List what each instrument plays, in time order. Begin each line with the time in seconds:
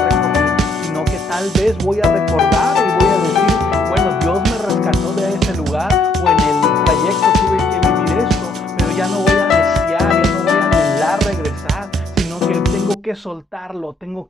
Already playing: grand piano B2 F#3 D4 E4 F#4 D5 E5 F#5
0.11 grand piano B2 F#3 D4, kick, hi-hat pedal, open hi-hat, shaker
0.22 shaker
0.34 grand piano D4 D5, floor tom, hi-hat pedal, open hi-hat, shaker
0.47 shaker
0.59 kick, snare, hi-hat pedal, open hi-hat, shaker
0.71 shaker
0.82 hi-hat pedal, open hi-hat, shaker
0.94 shaker
1.06 kick, hi-hat pedal, open hi-hat, shaker
1.18 shaker
1.31 hi-hat pedal, open hi-hat, shaker
1.43 shaker
1.55 kick, snare, hi-hat pedal, open hi-hat, shaker
1.67 floor tom, shaker
1.80 floor tom, hi-hat pedal, open hi-hat
1.92 shaker
2.04 grand piano E3 B3 E4 E5, kick, hi-hat pedal, open hi-hat, shaker
2.16 shaker
2.28 floor tom, hi-hat pedal, open hi-hat, shaker
2.39 grand piano G4 G5, shaker
2.52 kick, snare, hi-hat pedal, open hi-hat, shaker
2.65 shaker
2.75 grand piano A4 A5, hi-hat pedal, open hi-hat, shaker
2.89 shaker
3.00 grand piano E3 F#3 B3 A4 A5, kick, hi-hat pedal, open hi-hat, shaker
3.13 shaker
3.24 hi-hat pedal, open hi-hat, shaker
3.36 grand piano G4 G5, shaker
3.48 kick, snare, hi-hat pedal, open hi-hat, shaker
3.61 floor tom, shaker
3.72 grand piano E4 E5, floor tom, hi-hat pedal, open hi-hat
3.85 shaker
3.96 grand piano F#4 F#5, kick, hi-hat pedal, open hi-hat, shaker
4.10 shaker
4.21 floor tom, hi-hat pedal, open hi-hat, shaker
4.35 shaker
4.45 kick, snare, hi-hat pedal, open hi-hat, shaker
4.59 shaker
4.69 grand piano E3 F#3 B3, hi-hat pedal, open hi-hat, shaker
4.82 shaker
4.93 kick, hi-hat pedal, open hi-hat, shaker
5.06 shaker
5.18 hi-hat pedal, open hi-hat, shaker
5.31 shaker
5.42 kick, snare, hi-hat pedal, open hi-hat, shaker
5.54 floor tom, shaker
5.66 floor tom, hi-hat pedal, open hi-hat, shaker
5.80 shaker
5.90 grand piano F#4 F#5, kick, hi-hat pedal, open hi-hat, shaker
6.04 shaker
6.14 floor tom, hi-hat pedal, open hi-hat, shaker
6.26 grand piano A4 A5, shaker
6.39 kick, snare, hi-hat pedal, open hi-hat, shaker
6.52 shaker
6.63 grand piano B2 F#3 D4 B4 B5, hi-hat pedal, open hi-hat, shaker
6.75 shaker
6.86 grand piano B4 B5, kick, hi-hat pedal, open hi-hat, shaker
6.99 shaker
7.11 hi-hat pedal, open hi-hat, shaker
7.22 grand piano A4 A5, shaker
7.35 kick, snare, hi-hat pedal, open hi-hat, shaker
7.47 floor tom, shaker
7.58 grand piano F#4 F#5, floor tom, hi-hat pedal, open hi-hat
7.71 shaker
7.82 grand piano B2 F#3 D4 F#4 F#5, kick, hi-hat pedal, open hi-hat, shaker
7.95 shaker
8.07 floor tom, hi-hat pedal, open hi-hat, shaker
8.19 shaker
8.31 kick, snare, hi-hat pedal, open hi-hat, shaker
8.44 shaker
8.54 hi-hat pedal, open hi-hat, shaker
8.68 shaker
8.79 grand piano B2 F#3 D4, kick, hi-hat pedal, open hi-hat, shaker
8.91 shaker
9.03 hi-hat pedal, open hi-hat, shaker
9.15 shaker
9.27 grand piano D4 D5, kick, snare, hi-hat pedal, open hi-hat, shaker
9.38 shaker
9.50 grand piano E4 E5, floor tom, hi-hat pedal, open hi-hat
9.63 shaker
9.75 kick, hi-hat pedal, open hi-hat, shaker
9.87 shaker
9.99 grand piano E3 F#3 B3, floor tom, hi-hat pedal, open hi-hat, shaker
10.10 grand piano E4 E5, shaker
10.24 kick, snare, hi-hat pedal, open hi-hat, shaker
10.38 shaker
10.47 grand piano D4 D5, hi-hat pedal, open hi-hat, shaker
10.61 shaker
10.71 grand piano E4 E5, kick, hi-hat pedal, open hi-hat, shaker
10.85 shaker
10.97 hi-hat pedal, open hi-hat, shaker
11.09 shaker
11.21 kick, snare, hi-hat pedal, open hi-hat, shaker
11.33 floor tom, shaker
11.45 floor tom, hi-hat pedal, open hi-hat
11.57 shaker
11.69 kick, hi-hat pedal, open hi-hat, shaker
11.82 shaker
11.93 floor tom, hi-hat pedal, open hi-hat, shaker
12.06 shaker
12.17 kick, snare, hi-hat pedal, open hi-hat, shaker
12.30 shaker
12.41 grand piano E3 F#3 B3, hi-hat pedal, open hi-hat, shaker
12.54 shaker
12.66 kick, hi-hat pedal, open hi-hat, shaker
12.78 shaker
12.90 hi-hat pedal, open hi-hat, shaker